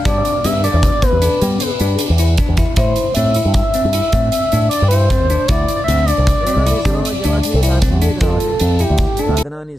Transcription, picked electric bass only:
0.05 0.20 G2 medium
0.44 0.67 G2 medium
0.73 0.88 E2 medium
1.12 1.27 E2 medium
1.42 1.56 G3 medium
1.80 1.95 G2 medium
2.10 2.39 E2 medium
2.48 2.63 E2 medium
2.77 2.92 A2 medium
3.16 3.39 A2 medium
3.45 3.60 G2 medium
3.85 3.99 G2 medium
4.13 4.28 A2 medium
4.53 4.67 A2 medium
4.82 5.20 G2 medium
5.20 5.35 D#2 medium
5.49 5.64 D2 medium
5.88 6.10 D2 medium
6.18 6.32 C2 medium
6.56 6.71 C2 medium
6.85 7.00 D3 medium
7.25 7.40 D2 medium
7.54 7.93 C2 medium
7.93 8.07 E2 medium
8.21 8.36 F2 medium
8.61 8.83 F2 medium
8.90 9.05 D2 medium
9.29 9.43 D2 medium

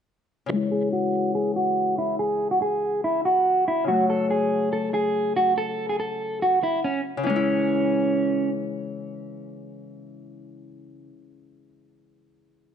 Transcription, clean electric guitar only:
0.50 0.66 C#5 medium
0.72 0.88 G#4 medium
0.93 1.32 F#4 medium
1.35 1.51 G#4 medium
1.56 1.96 F#4 medium
1.98 2.14 E4 medium
2.19 2.49 G#4 medium
2.51 2.59 F#4 medium
2.62 3.02 G#4 medium
3.04 3.20 E4 medium
3.25 3.65 F#4 medium
3.68 3.84 E4 medium
3.88 4.04 F#4 medium
4.10 4.26 A4 medium
4.31 4.70 G#4 medium
4.73 4.89 A4 medium
4.94 5.34 G#4 medium
5.36 5.53 F#4 medium
5.58 5.87 A4 loud
5.89 5.97 G#4 medium
6.00 6.39 A4 medium
6.42 6.58 F#4 medium
6.63 6.79 E4 medium
6.84 7.00 C#4 medium
7.27 8.49 C#4 medium

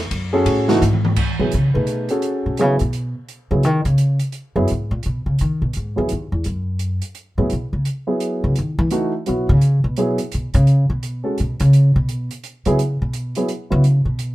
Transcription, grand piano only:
0.33 0.66 C#4 medium
0.33 0.67 F#4 medium
0.33 0.66 G#4 medium
0.33 0.67 A4 medium
0.69 0.80 E3 medium
0.69 0.81 A3 medium
0.69 0.81 D#4 medium
0.69 0.80 F#4 loud
1.39 1.51 F#3 medium
1.39 1.51 B3 medium
1.39 1.51 E4 soft
1.39 1.51 G#4 medium
1.74 2.07 A3 medium
1.74 2.07 D#4 soft
1.74 2.07 G#4 soft
1.74 2.07 B4 medium
2.10 2.55 C#4 medium
2.10 2.55 F#4 medium
2.10 2.55 G#4 medium
2.10 2.56 A4 medium
2.59 2.78 F#3 medium
2.59 2.78 B3 medium
2.59 2.78 E4 medium
2.59 2.78 G#4 medium
3.51 3.62 F#3 medium
3.51 3.62 B3 soft
3.51 3.62 E4 soft
3.51 3.62 G#4 medium
4.56 4.67 F#3 medium
4.56 4.67 B3 medium
4.56 4.67 E4 medium
4.56 4.67 G#4 medium
5.96 6.08 F#3 medium
5.96 6.08 B3 medium
5.96 6.09 E4 medium
5.96 6.09 G#4 medium
7.38 7.49 F#3 medium
7.38 7.49 B3 medium
7.38 7.49 E4 medium
7.38 7.50 G#4 medium
8.07 8.53 F#3 medium
8.07 8.53 B3 medium
8.07 8.53 E4 medium
8.07 8.53 G#4 medium
8.91 9.11 E3 medium
8.91 9.11 A3 medium
8.91 9.11 D#4 medium
8.91 9.11 F#4 medium
9.26 9.46 F#3 medium
9.26 9.47 B3 soft
9.26 9.47 E4 soft
9.26 9.47 F#4 medium
9.98 10.17 F#3 medium
9.98 10.17 B3 medium
9.98 10.17 E4 medium
9.98 10.18 G#4 medium
11.24 11.36 G#3 medium
11.24 11.36 C#4 soft
11.24 11.36 F#4 soft
11.24 11.36 A4 medium
12.66 12.77 F#3 medium
12.66 12.77 B3 medium
12.66 12.78 E4 medium
12.66 12.78 G#4 medium
13.36 13.48 F#3 medium
13.36 13.48 B3 medium
13.36 13.47 E4 medium
13.36 13.48 G#4 medium
13.70 13.82 F#3 medium
13.70 13.82 B3 soft
13.70 13.82 E4 medium
13.70 13.82 F#4 medium

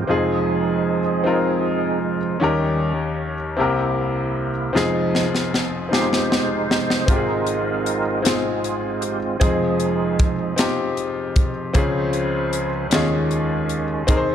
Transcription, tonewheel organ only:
0.02 0.09 G4 soft
0.09 2.38 F3 soft
0.09 2.38 G#3 soft
0.09 1.99 C4 soft
0.09 2.00 D#4 medium
0.09 2.00 G#4 medium
2.41 2.93 D#3 soft
2.41 2.94 G3 soft
2.41 2.94 C#4 medium
3.58 4.71 C3 soft
3.58 4.71 A#3 soft
3.58 4.72 E4 medium
4.76 5.27 F3 soft
4.76 5.28 G#3 soft
4.76 5.28 D#4 medium
5.93 7.05 G#3 medium
5.93 7.05 D#4 medium
5.93 7.12 C5 medium
7.07 9.37 G#3 soft
7.07 8.23 C4 soft
7.07 8.21 D#4 medium
7.07 8.21 F4 medium
7.07 8.21 A#4 medium
8.18 8.25 G4 medium
8.18 9.03 G#4 medium
8.24 9.37 C4 medium
8.24 9.37 F4 medium
9.01 9.19 G4 medium
9.40 10.54 F3 soft
9.40 10.54 G#3 soft
9.40 10.55 C4 soft
9.40 10.55 D#4 soft
9.40 10.24 G#4 medium
11.74 12.87 C#3 soft
11.74 12.87 F3 soft
11.74 12.88 C5 medium
12.90 14.04 D#3 medium
12.90 14.04 G#3 soft
12.90 14.04 C#4 medium
14.08 14.35 D#3 soft
14.08 14.35 C4 soft
14.08 14.35 D#4 soft

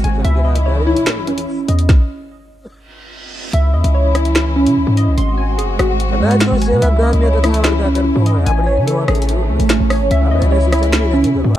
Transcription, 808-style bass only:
0.04 0.24 G#1 loud
0.25 0.94 C#2 loud
1.68 1.88 E2 loud
3.53 3.75 C#2 loud
3.74 3.84 E2 loud
3.84 4.68 C#2 loud
4.66 4.78 C#3 loud
4.77 4.86 C#2 loud
4.87 5.09 G#2 loud
5.07 5.17 C2 loud
5.18 5.60 G#1 loud
5.59 5.78 F#1 loud
5.79 6.22 G#1 loud
6.20 6.50 G#2 loud
6.51 6.73 G#1 loud
6.72 6.82 C3 loud
6.82 7.12 C#2 loud
7.13 8.12 C#2 loud
8.16 8.38 G#2 loud
8.36 8.46 E2 loud
8.46 8.79 A1 loud
8.77 9.07 C#3 loud
9.08 9.51 A1 loud
9.49 9.59 C#2 loud
9.60 9.79 A1 loud
9.80 10.02 A1 loud
10.01 10.10 G#1 loud
10.11 10.33 C#2 loud
10.31 10.41 E2 loud
10.42 11.25 C#2 loud
11.24 11.36 C#3 loud
11.34 11.44 C#2 loud
11.44 11.56 G#2 loud

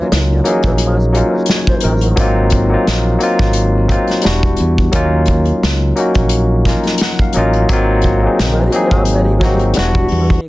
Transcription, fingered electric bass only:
0.12 0.40 C#2 medium
0.64 1.21 A#1 medium
1.85 2.12 A1 medium
2.18 2.75 G#1 loud
2.88 3.16 A#1 medium
3.40 3.97 G#1 medium
4.26 4.54 E1 loud
4.60 4.88 E2 medium
4.94 5.51 D#2 medium
5.63 5.91 C#2 medium
6.16 6.73 A#1 medium
7.37 7.64 A1 medium
7.70 8.26 G#1 medium
8.40 8.67 A#1 medium
8.92 9.72 G#1 medium
9.78 10.05 E1 medium
10.12 10.40 E2 medium

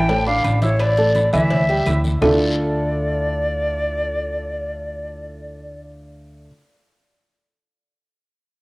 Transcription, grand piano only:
0.09 0.23 A3 medium
0.09 0.23 A4 medium
0.27 0.56 D4 medium
0.27 0.56 D5 medium
0.27 0.56 D6 medium
0.62 0.91 E4 medium
0.62 0.92 E5 medium
0.62 0.92 E6 medium
0.98 1.27 A3 medium
0.98 1.27 A4 medium
0.98 1.27 A5 medium
1.33 1.62 E3 loud
1.33 1.62 E4 loud
1.33 1.62 E5 medium
1.69 1.84 G3 medium
1.69 1.84 G4 medium
1.69 1.84 G5 medium
1.87 2.16 E4 medium
1.87 2.16 E5 medium
1.87 2.16 E6 medium
2.22 6.46 D3 medium
2.22 6.46 A3 medium
2.22 6.46 D4 medium
2.22 6.47 E4 medium
2.22 6.47 F4 medium
2.22 6.47 A4 loud

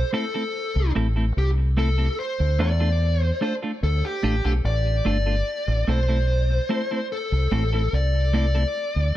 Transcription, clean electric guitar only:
0.13 0.24 A3 medium
0.13 0.24 C4 medium
0.13 0.24 E4 medium
0.13 0.24 A4 loud
0.34 0.43 A3 medium
0.34 0.43 C4 medium
0.34 0.43 E4 medium
0.34 0.42 A4 medium
0.95 1.06 A3 medium
0.95 1.06 C4 medium
0.95 1.06 E4 loud
0.95 1.07 A4 medium
1.16 1.25 A3 medium
1.16 1.25 C4 medium
1.16 1.24 E4 medium
1.16 1.24 A4 medium
1.77 1.88 A3 medium
1.77 1.88 C4 medium
1.77 1.88 E4 medium
1.77 1.89 A4 medium
1.98 2.07 A3 soft
1.98 2.07 C4 soft
1.98 2.06 E4 medium
1.98 2.06 A4 medium
2.59 2.70 A3 medium
2.59 2.70 D4 medium
2.59 2.70 F4 medium
2.59 2.71 A4 medium
2.80 2.89 A3 medium
2.80 2.89 D4 medium
2.80 2.88 F4 medium
2.80 2.88 A4 medium
3.41 3.52 A3 medium
3.41 3.52 D4 medium
3.41 3.53 F4 medium
3.41 3.53 A4 medium
3.62 3.71 A3 soft
3.62 3.71 D4 medium
3.62 3.71 F4 medium
3.62 3.70 A4 medium
4.23 4.34 A3 medium
4.23 4.34 D4 medium
4.23 4.35 F4 medium
4.23 4.35 A4 medium
4.44 4.53 A3 soft
4.44 4.53 D4 medium
4.44 4.53 F4 medium
4.44 4.53 A4 medium
5.05 5.16 A3 medium
5.05 5.16 D4 medium
5.05 5.17 F4 medium
5.05 5.17 A4 medium
5.26 5.35 A3 soft
5.26 5.35 D4 soft
5.26 5.35 F4 medium
5.26 5.34 A4 medium
5.88 5.98 A3 medium
5.88 5.99 C4 medium
5.88 5.99 E4 medium
5.88 5.99 A4 medium
6.08 6.17 A3 medium
6.08 6.17 C4 medium
6.08 6.17 E4 medium
6.08 6.17 A4 medium
6.69 6.80 A3 medium
6.69 6.81 C4 medium
6.69 6.81 E4 medium
6.69 6.81 A4 medium
6.91 7.00 A3 soft
6.91 6.99 C4 medium
6.91 6.99 E4 medium
6.91 6.99 A4 medium
7.52 7.62 A3 medium
7.52 7.63 C4 medium
7.52 7.63 E4 medium
7.52 7.63 A4 medium
7.73 7.81 A3 medium
7.73 7.81 C4 medium
7.73 7.81 E4 medium
7.73 7.81 A4 medium
8.33 8.44 A3 medium
8.33 8.45 C4 medium
8.33 8.45 E4 medium
8.33 8.45 A4 medium
8.55 8.63 A3 medium
8.55 8.63 C4 medium
8.55 8.63 E4 medium
8.55 8.63 A4 medium

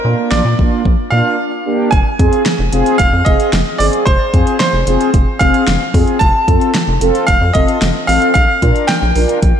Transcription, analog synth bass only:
0.05 0.15 A#2 loud
0.32 0.41 A#1 loud
0.45 0.55 A#2 medium
0.59 0.69 A#1 medium
0.85 0.95 A#1 loud
1.12 1.22 A#2 loud
1.92 2.02 F1 loud
2.19 2.29 F2 loud
2.59 2.69 F1 loud
2.73 2.83 F1 medium
3.00 3.09 F1 loud
3.13 3.23 F2 medium
3.26 3.36 F1 loud
3.53 3.63 F1 loud
3.80 3.90 G1 medium
4.07 4.17 F1 loud
4.34 4.44 F2 loud
4.73 4.83 F1 loud
4.87 4.97 F1 loud
5.14 5.24 F1 loud
5.41 5.51 F1 loud
5.67 5.77 F1 loud
5.94 6.04 F2 loud
6.21 6.31 F1 loud
6.48 6.58 F2 medium
6.88 6.98 F1 loud
7.01 7.11 F1 loud
7.28 7.38 F1 loud
7.41 7.51 F2 loud
7.55 7.65 F1 medium
7.82 7.92 F1 loud
8.08 8.18 A1 loud
8.35 8.45 A#1 loud
8.62 8.72 A#2 loud
9.02 9.12 A#1 loud
9.16 9.26 A#1 loud
9.43 9.52 A#1 loud

